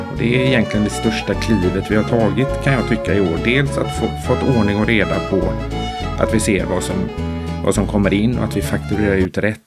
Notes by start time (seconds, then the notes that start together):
Already playing: C#4 A#4
0.15 C#2 C#3 E3 A#3 C#4 F#4
0.32 E4 C#5
0.45 C#3 E3 A#3 C#4 F#4
0.62 F#4 D5
0.74 B1 B2 F#3 A3 D4 F#4
0.91 A3 D4 F#4 A4 F#5
1.03 B2 F#3 A3 D4 F#4
1.21 B4 G#5
1.32 F#1 B2 F#3 A3 D4 F#4 D5 A5
1.61 B2 F#3 A3 D4 F#4 A4 E5
1.79 A4 F#5
1.90 C#2 C#3 G#3 B3 F4 G#4 F5
2.08 B3 F4 G#4 C#5
2.19 C#3 G#3 B3 F4 G#4 B4
2.38 F4 C#5
2.48 G#1 C#3 G#3 B3 F4 G#4
2.65 G#4 F5
2.78 C#3 G#3 B3 F4 G#4
2.95 F4 C#5
3.06 F#2 C#3 E3 A3 C#4 F#4 A4 E5
3.24 A3 C#4 F#4 A4 F#5
3.36 B1 C#3 E3 A3 C#4 F#4 A4 E5
3.53 F#4 D5
3.65 C#2 C#3 E3 A3 C#4 E4 F#4 C#5
3.83 A4 F#5
3.95 D2 C#3 E3 A3 C#4 F#4
4.23 E2 E3 B3 D4 G#4 E5
4.41 B3 D4 G#4 B4 G#5
4.52 E3 B3 D4 G#4
4.83 B1 E3 B3 D4 G#4
5.01 G#4 E5
5.13 E3 B3 D4 G#4
5.29 E4 C#5
5.41 A1 C#3 E3 A3 C#4 G#4
5.59 A3 C#4 G#4 E5
5.71 C#3 E3 A3 C#4 G#4 A4 F#5
6.00 E1 C#3 E3 A3 C#4 G#4 E5
6.19 E4 C#5
6.29 C#3 E3 A3 C#4 G#4
6.58 B1 B2 F#3 A3 D4 F#4
6.62 A4
6.76 A3 D4 F#4
6.89 B2 F#3 A3 D4 F#4
7.06 B3 G#4
7.17 E2 E3 B3 D4 G#4
7.47 E3 B3 D4 G#4
7.74 A1 C#3 E3 A3 C#4 G#4
8.03 B1 C#3 E3 A3 C#4 G#4
8.32 C#2 C#3 E3 A3 C#4 G#4
8.52 D5
8.61 D2 C#3 E3 A3 C#4 G#4
8.65 E5
8.83 F5
8.90 D#2 D#3 A#3 C#4 G4 A#4 G5
9.11 A#4
9.20 F2 D#3 A#3 C#4 G4 A#4 C#5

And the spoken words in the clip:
Och det är egentligen det största klivet vi har tagit kan jag tycka i år. Dels att få fått ordning och reda på att vi ser vad som vad som kommer in och att vi fakturerar ut rätt.